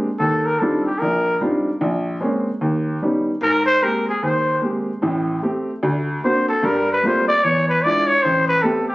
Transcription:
0.19 D#2 A4
0.45 A#4
0.59 G3 C4 D4 D#4 F4 A4
0.86 G4
0.99 A#1 A#4
1.41 G3 C4 D4 D#4 F4
1.81 A#1
2.20 G#3 A#3 C4 C#4
2.61 D#2
3.02 G3 B3 C#4 D#4
3.42 G#2 A#4
3.66 C5
3.82 G#3 A#3 C4 G4 A#4
4.09 G#4
4.23 D#2 C5
4.62 G#3 A#3 C4 G4
5.02 A1 A2
5.43 A3 C4 G4
5.83 D2
6.24 A#3 C4 D4 F#4 C5
6.48 A4
6.63 G2 G3 A#4
6.92 B4
7.03 G3 A3 A#3 C4 F4 C5
7.28 D5
7.44 E2 C#5
7.69 B4
7.82 G#3 D4 E4 F4 D5
8.07 C#5
8.22 A1 C5
8.47 B4
8.62 A3 B3 C4 G4 A4
8.87 G4

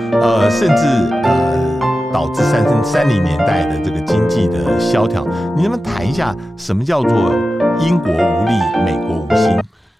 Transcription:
Already playing: A#2 G5
0.12 A#2 A#4 D5
0.41 A#2 C5 D#5
0.69 A#2 D5 F5
0.97 A#2
1.11 D#5 G5
1.24 C3 F5 A5
1.53 C3
1.81 C3 A5 C6
2.10 C3
2.37 D3 F4 C5
2.65 D3 A#4 D5
2.94 D3 C5 D#5
3.24 D3
3.39 D5 F5
3.51 D#3 D#5 G5
3.79 D#3
4.08 F2 A4 C5
4.38 F2
4.66 A#2 A#3 D4 F4 C5
5.25 F2 F4 A#4
5.86 A#1
7.03 A#2 D4 F4 A#4
7.31 C5
7.60 F3 A#3 D4 F4 A#4 D5
8.05 D#5
8.19 F3 A#4 D5 F5
8.47 G5
8.61 A5
8.74 F3 A#3 D4 G5
9.30 A2 A4 C5 F5
9.45 G5

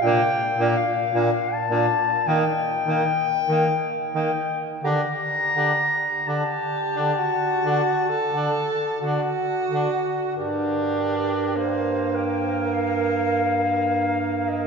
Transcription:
0.02 A#2 A#3 D4 G5
0.59 A#2 A#3 D4
0.77 F5
1.14 A#2 A#3 D4
1.53 A5
1.71 A#2 A#3 D4
2.27 D#3 A#3 D#4 G5
2.87 D#3 A#3 D#4
3.49 D#3 A#3 D#4
4.15 D#3 A#3 D#4 G5
4.83 D3 D4 G4 A#5
5.56 D3 D4 G4
6.27 D3 D4 G4 A5
6.96 D3 D4
7.18 F#4
7.65 D3 D4
8.09 A4
8.33 D3 D4
9.01 D3 D4 F#4
9.72 D3 D4
10.37 G2 D4 G4 A#4
11.57 A#3 C5
12.15 A#4 G5
12.73 F5
13.89 A#4
14.49 D#5

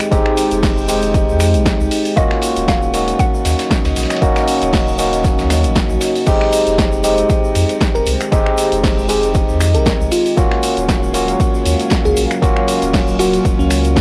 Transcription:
Already playing: G#3 D#4 G5
0.00 finger snap, closed hi-hat, shaker
0.11 F1 G#3 C4 D#4 G4, kick, closed hi-hat, ride, shaker
0.26 finger snap
0.37 open hi-hat, ride, shaker
0.51 F1, closed hi-hat, shaker
0.63 kick, snare, closed hi-hat, open hi-hat, shaker
0.78 shaker
0.88 G#3 C4 D#4 G4, open hi-hat, ride, shaker
1.02 closed hi-hat, shaker
1.14 kick, closed hi-hat, ride, shaker
1.28 F2, shaker
1.40 finger snap, open hi-hat, ride, shaker
1.54 A#1, closed hi-hat, shaker
1.66 kick, snare, closed hi-hat, ride, shaker
1.80 C2, shaker
1.91 open hi-hat, ride, shaker
2.05 open hi-hat, shaker
2.16 D#1 A#3 C#4 F4 F#4 D#5, kick, closed hi-hat, ride, shaker
2.31 finger snap, snare
2.42 open hi-hat, ride, shaker
2.56 D#1, closed hi-hat, shaker
2.62 F#3
2.68 F5, kick, snare, closed hi-hat, ride, shaker
2.72 D#5
2.82 shaker
2.93 A#3 C#4 D#4 F#4, open hi-hat, ride, shaker
3.08 closed hi-hat, shaker
3.19 F#5, kick, closed hi-hat, ride, shaker
3.34 shaker
3.45 D#2, snare, open hi-hat, ride, shaker
3.59 snare, closed hi-hat, ride, shaker
3.70 kick, snare, closed hi-hat, ride, shaker
3.85 C#2, snare, ride, shaker
3.96 A#1, snare, open hi-hat, ride, shaker
4.03 snare, ride
4.10 finger snap, snare, closed hi-hat, ride, shaker
4.15 snare, ride
4.21 D#1 A#3 C#4 D#4 F#4, kick, closed hi-hat, ride, shaker
4.36 finger snap, snare, ride, shaker
4.48 open hi-hat, shaker
4.62 D#1, closed hi-hat, ride, shaker
4.73 kick, snare, closed hi-hat, open hi-hat, shaker
4.87 shaker
4.98 A#3 C#4 D#4 F#4, open hi-hat, ride, shaker
5.13 closed hi-hat, shaker
5.24 kick, snare, closed hi-hat, ride, shaker
5.39 D#2, snare, ride, shaker
5.50 finger snap, snare, open hi-hat, ride, shaker
5.64 G#1, closed hi-hat, shaker
5.75 kick, snare, closed hi-hat, ride, shaker
5.89 A#1, shaker
6.01 snare, open hi-hat, ride, shaker
6.16 open hi-hat, shaker
6.26 F1 G#3 C4 D#4 G4 C5 D#5, kick, closed hi-hat, crash, ride, shaker
6.41 finger snap, snare
6.53 G#3, open hi-hat, ride, shaker
6.67 F1, closed hi-hat, shaker
6.78 kick, snare, closed hi-hat, ride, shaker
6.92 shaker
7.03 G#3 C4 D#4 G4, open hi-hat, ride, shaker
7.16 G5, closed hi-hat, shaker
7.30 kick, closed hi-hat, ride, shaker
7.44 shaker
7.55 F2, open hi-hat, ride, shaker
7.69 closed hi-hat, ride, shaker
7.81 kick, snare, closed hi-hat, ride, shaker
7.95 D#1 A#4, ride, shaker
8.06 C2, open hi-hat, ride, shaker
8.21 finger snap, closed hi-hat, shaker
8.31 F1 G#3 C4 D#4 G4, kick, closed hi-hat, ride, shaker
8.46 finger snap
8.58 open hi-hat, ride, shaker
8.72 F1, closed hi-hat, shaker
8.83 kick, snare, closed hi-hat, open hi-hat, shaker
8.99 shaker
9.08 G#3 C4 D#4 G4 G#4, open hi-hat, ride, shaker
9.23 closed hi-hat, shaker
9.34 kick, closed hi-hat, ride, shaker
9.49 F2, shaker
9.60 finger snap, open hi-hat, ride, shaker
9.74 A#1 A#4, closed hi-hat, shaker
9.86 kick, snare, closed hi-hat, ride, shaker
10.00 C2, shaker
10.11 F4, open hi-hat, ride, shaker
10.26 open hi-hat, shaker
10.37 D#1 F#3 A#3 C#4 F4 F#4 A#4 C#5 F5, kick, closed hi-hat, ride, shaker
10.51 finger snap, snare
10.63 F5, open hi-hat, ride, shaker
10.70 F#3
10.77 D#1, closed hi-hat, shaker
10.88 kick, snare, closed hi-hat, ride, shaker
11.03 shaker
11.13 A#3 C#4 F4 F#4, open hi-hat, ride, shaker
11.28 closed hi-hat, shaker
11.40 kick, closed hi-hat, ride, shaker
11.54 shaker
11.65 D#2, open hi-hat, ride, shaker
11.80 closed hi-hat, ride, shaker
11.90 kick, snare, closed hi-hat, ride, shaker
12.05 C#2 G#4, ride, shaker
12.17 A#1, open hi-hat, ride, shaker
12.31 finger snap, closed hi-hat, shaker
12.42 D#1 A#3 C#4 F4 F#4 D#5, kick, closed hi-hat, ride, shaker
12.56 finger snap
12.68 open hi-hat, ride, shaker
12.82 D#1, closed hi-hat, shaker
12.93 kick, snare, closed hi-hat, open hi-hat, shaker
13.08 shaker
13.19 A#3 C#4 F4 F#4, open hi-hat, ride, shaker
13.33 closed hi-hat, shaker
13.45 D#1, kick, closed hi-hat, ride, shaker
13.59 C#2 C#4, shaker
13.70 finger snap, open hi-hat, ride, shaker
13.85 closed hi-hat, shaker
13.96 kick, snare, closed hi-hat, ride, shaker

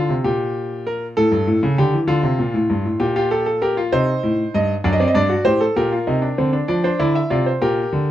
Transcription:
Already playing: F4
0.09 C3
0.24 A#2 G4
0.87 A#4
1.17 A2 A4
1.32 G2
1.47 A2
1.63 C#3
1.78 D3 G4
1.93 E3
2.07 D3 F4
2.23 C3
2.39 A#2
2.54 A2
2.70 G2
2.85 A2
3.00 A#2 G4
3.16 F4 G4
3.31 G4 A4
3.46 A4
3.62 G4 A#4
3.77 F4
3.92 C3 D#4 C5
4.23 A2
4.54 G2 D#5
4.84 F#2 D4 D5
4.93 D#5
5.00 C4 D5
5.08 D#5
5.14 G2 D4 D5
5.29 F#4
5.45 A2 G4 C5
5.61 A4
5.76 A#2 G4 A#4
5.92 F4
6.07 C3 D#4
6.22 D4
6.38 D3 C4
6.53 D4
6.68 F3 D4 D5
6.84 D4 C5
6.99 D3 E4 D5
7.15 E5
7.30 C3 F4 D5
7.46 C5
7.61 A#2 G4 A#4
7.92 D3

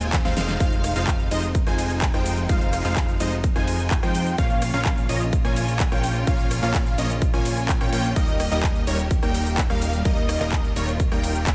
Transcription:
Already playing: D#1 C3 D#3 G#3 C4 D#4 F4 C5 G#5
0.01 closed hi-hat, shaker
0.13 kick, snare, clap, closed hi-hat, shaker
0.25 D#1 G#3 C4 D#4 C5 F5, snare, closed hi-hat, shaker
0.37 F1 G#3 C4 D#4 C5 F5, snare, open hi-hat, ride, shaker
0.48 snare, shaker
0.60 F1 C3 F3 G#3 D#4 F4 C5 F5, kick, closed hi-hat, shaker
0.72 closed hi-hat, shaker
0.84 cross-stick, open hi-hat, ride, shaker
0.96 F1 G#3 D#4 F4 C5 F5, closed hi-hat, shaker
1.07 kick, clap, closed hi-hat, shaker
1.19 closed hi-hat, shaker
1.31 F1 G#3 D#4 F4 C5 D#5, open hi-hat, ride, shaker
1.43 closed hi-hat, shaker
1.55 kick, closed hi-hat, shaker
1.67 F1 G#3 D#4 F4 C5 G#5, cross-stick, closed hi-hat, shaker
1.78 open hi-hat, ride, shaker
1.90 closed hi-hat, shaker
2.02 kick, clap, closed hi-hat, shaker
2.14 F1 G#3 D#4 F4 C5 G5, cross-stick, closed hi-hat, shaker
2.26 open hi-hat, ride, shaker
2.38 closed hi-hat, shaker
2.49 F1 G#3 D#4 F4 C5 F5, kick, closed hi-hat, shaker
2.61 closed hi-hat, shaker
2.73 cross-stick, open hi-hat, ride, shaker
2.85 F1 G#3 D#4 F4 C5 F5, clap, closed hi-hat, shaker
2.96 kick, clap, closed hi-hat, shaker
3.08 closed hi-hat, shaker
3.20 F1 G#3 D#4 F4 C5 D#5, open hi-hat, ride, shaker
3.32 closed hi-hat, shaker
3.44 kick, closed hi-hat, shaker
3.56 F1 G#3 D#4 F4 C5 G#5, cross-stick, closed hi-hat, shaker
3.67 open hi-hat, ride, shaker
3.79 closed hi-hat, shaker
3.91 kick, clap, closed hi-hat, shaker
4.03 F2 G#3 D#4 F4 C5 G5, cross-stick, closed hi-hat, shaker
4.15 open hi-hat, ride, shaker
4.26 closed hi-hat, shaker
4.38 A#1 C#3 A#3 C#4 F4 C#5 F5, kick, closed hi-hat, shaker
4.50 closed hi-hat, shaker
4.62 cross-stick, open hi-hat, ride, shaker
4.74 A#1 A#3 C#4 F4 C#5 F5, shaker
4.85 kick, clap, closed hi-hat, shaker
4.97 closed hi-hat, shaker
5.09 A#1 A#3 C#4 F4 C#5 D#5, open hi-hat, ride, shaker
5.21 closed hi-hat, shaker
5.33 kick, closed hi-hat, shaker
5.45 A#1 A#3 C#4 F4 C#5 G#5, cross-stick, closed hi-hat, shaker
5.56 open hi-hat, ride, shaker
5.68 closed hi-hat, shaker
5.80 kick, clap, closed hi-hat, shaker
5.92 A#1 A#3 C#4 F4 C#5 G5, cross-stick, closed hi-hat, shaker
6.04 open hi-hat, ride, shaker
6.15 closed hi-hat, shaker
6.27 A#1 A#3 C#4 F4 C#5 F5, kick, closed hi-hat, shaker
6.39 closed hi-hat, shaker
6.51 cross-stick, open hi-hat, ride, shaker
6.62 A#1 A#3 C#4 F4 C#5 F5, clap, closed hi-hat, shaker
6.74 kick, clap, closed hi-hat, shaker
6.86 closed hi-hat, shaker
6.98 A#1 A#3 C#4 F4 C#5 D#5, open hi-hat, ride, shaker
7.10 closed hi-hat, shaker
7.22 kick, closed hi-hat, shaker
7.34 A#1 A#3 C#4 F4 C#5 G#5, cross-stick, closed hi-hat, shaker
7.45 open hi-hat, ride, shaker
7.57 closed hi-hat, shaker
7.69 kick, clap, closed hi-hat, shaker
7.81 A#1 A#3 C#4 F4 C#5 G5, cross-stick, closed hi-hat, shaker
7.93 A#1 A#3 C#4 F4 C#5 G5, open hi-hat, ride, shaker
8.04 closed hi-hat, shaker
8.16 D#1 D#3 G3 A#3 D#4 G4 A#4 D#5, kick, closed hi-hat, shaker
8.28 closed hi-hat, shaker
8.40 cross-stick, open hi-hat, ride, shaker
8.52 D#1 G3 A#3 D#4 A#4 D#5, closed hi-hat, shaker
8.63 kick, clap, closed hi-hat, shaker
8.75 closed hi-hat, shaker
8.87 D#1 G3 A#3 D#4 A#4 C#5, open hi-hat, ride, shaker
8.99 closed hi-hat, shaker
9.11 kick, closed hi-hat, shaker
9.23 D#1 G3 A#3 D#4 A#4 G5, cross-stick, closed hi-hat, shaker
9.34 open hi-hat, ride, shaker
9.46 closed hi-hat, shaker
9.58 kick, clap, closed hi-hat, shaker
9.70 D#1 G3 A#3 D#4 A#4 F5, cross-stick, closed hi-hat, shaker
9.82 open hi-hat, ride, shaker
9.93 closed hi-hat, shaker
10.05 D#1 G3 A#3 D#4 F4 A#4 D#5, kick, closed hi-hat, shaker
10.17 closed hi-hat, shaker
10.29 cross-stick, open hi-hat, ride, shaker
10.40 D#1 G3 A#3 D#4 A#4 D#5, clap, closed hi-hat, shaker
10.52 kick, clap, closed hi-hat, shaker
10.64 closed hi-hat, shaker
10.76 D#1 G3 A#3 D#4 A#4 C#5, open hi-hat, ride, shaker
10.88 closed hi-hat, shaker
11.00 kick, closed hi-hat, shaker
11.12 D#1 G3 A#3 D#4 A#4 G5, cross-stick, closed hi-hat, shaker
11.23 open hi-hat, ride, shaker
11.35 closed hi-hat, shaker
11.47 kick, clap, closed hi-hat, shaker

